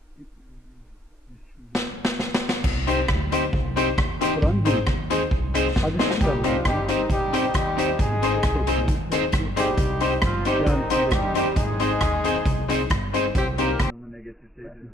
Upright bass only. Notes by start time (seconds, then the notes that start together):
2.64 C2
3.09 D2
3.53 C2
3.98 D#2
4.42 G#1
4.87 D#2
5.31 C2
5.76 G1
6.21 C2
6.66 G1
7.10 A#1
7.55 D#2
7.99 G#1
8.44 C2
8.88 D#2
9.33 G1
9.78 C2
10.23 G1
10.67 A#1
11.12 D#2
11.57 G#1
12.01 D#2
12.46 C2
12.91 G1
13.35 C2
13.80 D2